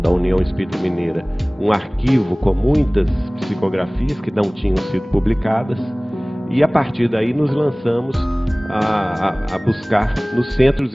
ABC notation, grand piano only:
X:1
M:4/4
L:1/8
Q:"Swing 16ths" 1/4=89
K:Ablyd
V:1 name="Grand piano" clef=bass
[F,,A,,E,A] A, E,4 A2 | A,, _C, _G,4 _c2 | A,, _C, _G,4 _c2 | F,, A,, E,4 A2 |]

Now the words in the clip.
da União Espírita Mineira um arquivo com muitas psicografias que não tinham sido publicadas, e a partir daí nos lançamos a, a, a buscar nos centros